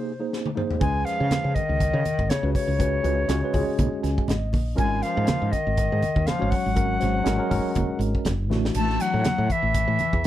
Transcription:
Already playing: bass clarinet C3, tine electric piano A#3 D#4 G#4 C5, flute C5
0.20 tine electric piano A#3 D#4 G#4 C5
0.33 snare
0.46 high tom
0.55 tine electric piano A#3 D#4 G#4 C5, mid tom
0.71 floor tom
0.79 fretless electric bass C#2, tine electric piano G#3 C#4 G#4 B4, bass clarinet G#3, flute G#5, kick, closed hi-hat
1.05 bass clarinet F3, flute F5, snare, closed hi-hat
1.20 fretless electric bass C#3
1.31 snare, closed hi-hat, muted conga, high conga
1.44 fretless electric bass C#3
1.54 bass clarinet D#3, flute D#5, muted fretless electric bass stroke, kick, closed hi-hat
1.69 fretless electric bass C#2
1.80 kick, closed hi-hat, muted conga
1.93 fretless electric bass C#3
2.05 muted fretless electric bass stroke, closed hi-hat, muted conga, high conga
2.19 fretless electric bass G#1, kick
2.29 bass clarinet C#3, flute C#5, muted fretless electric bass stroke, snare, closed hi-hat, high conga
2.42 fretless electric bass C#2, tine electric piano G#3 C#4 F#4 B4
2.53 bass clarinet C#3, flute C#5, kick, open hi-hat
2.67 fretless electric bass C#2
2.79 tine electric piano G#3 C#4 F#4 B4, kick, closed hi-hat
3.03 fretless electric bass C#2, tine electric piano G#3 C#4 F#4 B4, closed hi-hat
3.28 fretless electric bass C#2, tine electric piano G#3 C#4 F#4 C#5, snare, closed hi-hat
3.42 tine electric piano G#3 C#4 F#4 B4
3.53 fretless electric bass C#2, tine electric piano G#3 C#4 F#4 G#4, kick, open hi-hat, low conga
3.68 muted fretless electric bass stroke
3.79 fretless electric bass B1, kick, closed hi-hat, muted conga, high conga
3.93 muted fretless electric bass stroke
4.03 fretless electric bass C#2, tine electric piano G#5, snare, closed hi-hat, muted conga
4.18 kick
4.28 fretless electric bass G#1, tine electric piano D#5, snare, closed hi-hat, high conga, low conga
4.53 fretless electric bass A#1, kick, open hi-hat, high conga
4.75 fretless electric bass G#1, tine electric piano G#3 C#4 F4 A#4, flute G#5, kick, closed hi-hat
4.80 bass clarinet G#3
5.02 bass clarinet F3, flute F5, snare, closed hi-hat
5.17 fretless electric bass G#2
5.27 snare, closed hi-hat, muted conga, high conga
5.42 fretless electric bass G#2
5.51 bass clarinet D#3, flute D#5, kick, closed hi-hat
5.67 fretless electric bass G#1
5.77 kick, closed hi-hat, muted conga
5.92 fretless electric bass G#2
6.03 muted fretless electric bass stroke, closed hi-hat, muted conga, high conga
6.16 fretless electric bass D#2, kick
6.26 bass clarinet F3, flute F5, muted fretless electric bass stroke, snare, closed hi-hat, high conga
6.39 fretless electric bass G#1, tine electric piano G#3 C#4 F#4 C#5
6.50 flute F#5, kick, open hi-hat
6.54 bass clarinet F#3
6.66 fretless electric bass G#1
6.74 tine electric piano G#3 C#4 F#4 A#4, kick, closed hi-hat
6.99 fretless electric bass G#1, tine electric piano G#3 C#4 F#4 C5, snare, closed hi-hat
7.24 fretless electric bass G#1, tine electric piano G#3 C#4 F#4 A#4, snare, closed hi-hat, muted conga
7.37 tine electric piano G#3 C#4 F#4 A#4
7.49 fretless electric bass G#1, tine electric piano G#3 C#4 F#4 A#4, kick, open hi-hat, low conga
7.64 muted fretless electric bass stroke
7.75 fretless electric bass F#1, kick, closed hi-hat, muted conga, high conga
7.89 muted fretless electric bass stroke
7.99 fretless electric bass G#1, closed hi-hat, muted conga
8.15 kick
8.25 fretless electric bass F#1, snare, closed hi-hat, high conga, low conga
8.50 fretless electric bass A1, tine electric piano E3 A3 D4 F#4, snare, high conga
8.65 snare
8.75 fretless electric bass A1, bass clarinet A3, flute A5, closed hi-hat, crash, muted conga
8.90 snare
9.00 bass clarinet F#3, flute F#5, snare, closed hi-hat
9.14 fretless electric bass A2
9.24 snare, closed hi-hat, muted conga, high conga
9.38 fretless electric bass A2
9.50 bass clarinet E3, flute E5, muted fretless electric bass stroke, kick, closed hi-hat
9.62 fretless electric bass A1
9.74 kick, closed hi-hat, muted conga
9.88 fretless electric bass A2
9.99 muted fretless electric bass stroke, closed hi-hat, muted conga, high conga
10.13 fretless electric bass E2, kick
10.23 muted fretless electric bass stroke

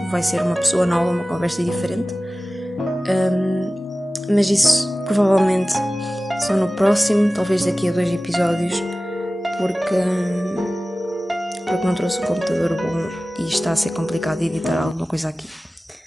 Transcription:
Already playing: fm electric piano G#2 F#3 B3 A#4, grand piano F#5
0.37 grand piano D#5
0.56 grand piano C#5
0.93 grand piano B4
1.67 fm electric piano G#2 F#3 B3 B4
2.78 fm electric piano C#3 B3 E4 C#5
2.87 fm electric piano D#5
4.63 fm electric piano C#3 B3 E4 D#5
5.38 grand piano G#5
5.75 fm electric piano A#2 G#3 C#4 C5, grand piano G#5
6.30 grand piano F5
6.42 grand piano D5
6.49 grand piano D#5
6.86 grand piano C#5
7.60 fm electric piano A#2 G#3 C#4 C#5
8.34 grand piano F5
8.71 fm electric piano G3 F4 A4 A#4
9.45 grand piano F5
9.75 grand piano C#5
9.82 grand piano D5
10.56 fm electric piano G3 F4 A4 A#4
11.30 grand piano F5
11.67 fm electric piano G#3 F#4 A#4 B4, grand piano F#5
12.23 grand piano D#5
12.41 grand piano C#5
12.71 grand piano C#5
12.78 grand piano B4
13.52 fm electric piano G#3 F#4 G#4 B4
14.63 fm electric piano C#3 B3 E4 D#5

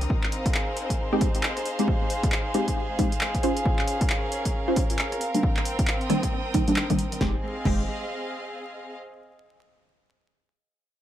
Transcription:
Already playing: string section C4 A#4 D#6
0.01 closed hi-hat
0.10 string section D#4, kick
0.23 string section F5, clap
0.32 open hi-hat
0.37 string section G#4 C5
0.46 kick, closed hi-hat
0.55 clap
0.77 open hi-hat
0.90 kick, closed hi-hat
1.12 synth stab G#3 C4 D#4 G4
1.21 kick, open hi-hat
1.35 closed hi-hat
1.43 clap
1.57 cross-stick, closed hi-hat
1.65 open hi-hat
1.79 synth stab G#3 C4 D#4 G4, closed hi-hat
1.88 kick
2.10 open hi-hat
2.23 kick, closed hi-hat
2.32 clap
2.54 synth stab G#3 C4 D#4 G4, open hi-hat
2.68 kick, closed hi-hat
2.99 synth stab G#3 C4 D#4 G4, kick, open hi-hat
3.12 closed hi-hat
3.21 clap
3.35 kick, closed hi-hat
3.43 synth stab C#4 F4 G#4 C5, open hi-hat
3.57 closed hi-hat
3.65 string section C#4, kick
3.79 clap
3.88 open hi-hat
3.97 string section A#4
4.01 kick, closed hi-hat
4.10 clap
4.32 open hi-hat
4.45 kick, closed hi-hat
4.68 synth stab C#4 F4 G#4 C5
4.76 kick, open hi-hat
4.90 closed hi-hat
4.99 clap
5.12 cross-stick, closed hi-hat
5.21 string section C4, open hi-hat
5.34 synth stab D#3 G3 A#3 D4, closed hi-hat
5.41 string section G5, kick
5.57 clap
5.65 open hi-hat
5.79 kick, closed hi-hat
5.88 clap
6.01 closed hi-hat
6.06 synth stab D#3 G3 A#3 D4, string section D#6, cross-stick, open hi-hat
6.23 kick, cross-stick, closed hi-hat
6.54 synth stab D#3 G3 A#3 D#4, kick, open hi-hat
6.68 synth stab D#3 G3 A#3 D4, closed hi-hat
6.76 clap
6.90 synth stab D#3 G3 A#3 D4, kick, closed hi-hat
6.99 open hi-hat
7.12 closed hi-hat
7.21 808-style bass F1, synth stab G#3 C4 D#4 G4, string section C4, kick, snare
7.29 string section G#4
7.37 string section D#5
7.42 string section F5
7.65 808-style bass F1, synth stab G#3 C4 D#4 G4, kick, crash

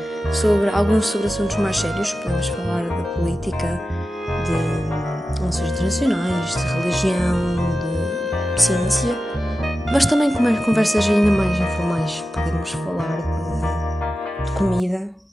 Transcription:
Already playing: tine electric piano A#3 D#4 E4 G4 C#5, alto saxophone A#4
0.24 fingered electric bass D#2, tine electric piano A#3 D#4 E4 G4 C#5
0.75 fingered electric bass E2
0.87 tine electric piano A#3 D#4 E4 G4 C#5
1.02 alto saxophone A#4
1.26 fingered electric bass G1, alto saxophone C#5
1.50 fingered electric bass G#1, tine electric piano A#3 D#4 G4 G#4 B4, alto saxophone D#5
1.57 tine electric piano C5
1.76 fingered electric bass G#1, alto saxophone F5
2.04 alto saxophone D#5
2.26 fingered electric bass C2, tine electric piano A#3 D#4 G4 G#4 A#4, alto saxophone C5
2.34 tine electric piano C5
2.53 alto saxophone A#4, muted fingered electric bass stroke
2.64 fingered electric bass G#2
2.80 alto saxophone G#4
2.89 fingered electric bass F2, tine electric piano A#3 D#4 G4 G#4 A#4
3.04 alto saxophone C5
3.16 fingered electric bass D#2
3.28 fingered electric bass F1
3.40 fingered electric bass G1
3.52 fingered electric bass F1, tine electric piano G#3 D#4 F4 C5 G5
3.79 alto saxophone G#4
3.90 fingered electric bass F2
4.28 fingered electric bass F1, tine electric piano G#3 D#4 F4 G4 C5
4.53 fingered electric bass A#1, tine electric piano A#3 D4 F#4 G#4 C#5
4.78 fingered electric bass G#1, tine electric piano G#5
4.91 tine electric piano A#3 D4 F#4 G#4 A#4
5.04 tine electric piano E5
5.29 fingered electric bass C#2
5.54 fingered electric bass D#2, tine electric piano A#3 D#4 F4 G4 C5, alto saxophone C5
5.79 fingered electric bass D#2
6.07 alto saxophone F5
6.29 fingered electric bass G2, tine electric piano A#3 D#4 F4 G4 D5
6.55 fingered electric bass C2, tine electric piano A#3 C4 D#4 G4 C5, alto saxophone D#5
6.68 fingered electric bass C3
6.92 fingered electric bass C2, tine electric piano A#3 D4 D#4 G4 C5
7.08 alto saxophone D5
7.18 fingered electric bass D2
7.31 fingered electric bass F1, alto saxophone A#4
7.43 fingered electric bass G1
7.56 fingered electric bass F1, tine electric piano G#3 D#4 F4 G4 C5, alto saxophone C5
7.94 fingered electric bass F2
8.32 fingered electric bass F2, tine electric piano G#3 D#4 F4 G4 D5
8.57 fingered electric bass A#1, tine electric piano G#3 D4 F4 G4 C5
8.83 fingered electric bass C2
8.95 tine electric piano G#3 D4 F4 G4 C5
9.11 alto saxophone A#4
9.34 fingered electric bass D2, alto saxophone D5
9.58 fingered electric bass D#2, tine electric piano A#3 D#4 F4 G4 C#5
9.63 tine electric piano D5, alto saxophone D#5
9.85 fingered electric bass D#2, alto saxophone F5
10.34 fingered electric bass G2, tine electric piano A#3 D#4 F4 G4 D5
10.39 alto saxophone D#5, tine electric piano D#5
10.60 muted fingered electric bass stroke
10.72 fingered electric bass D#3
10.97 fingered electric bass F2, tine electric piano A#3 D#4 F4 G4 B4
11.05 tine electric piano C5
11.23 fingered electric bass D#2
11.35 fingered electric bass C2
11.47 fingered electric bass D2
11.60 fingered electric bass D#2, tine electric piano A#3 D#4 F4 G4 D#5
11.98 fingered electric bass D#3
12.36 fingered electric bass D#2, tine electric piano A#3 D#4 F4 G4 D#5
12.74 fingered electric bass D#3
12.99 fingered electric bass D#3, tine electric piano A#3 D#4 F4 G4 D5
13.24 fingered electric bass D#2
13.37 fingered electric bass F2
13.50 fingered electric bass D2
13.62 fingered electric bass D#2, tine electric piano A#3 D#4 F4 G4 D5
14.01 fingered electric bass D2, tine electric piano A#3 D#4 F4 G4 F5
14.25 tine electric piano A#3 D#4 F4 G4 D5
14.39 fingered electric bass C2
14.64 fingered electric bass A#1

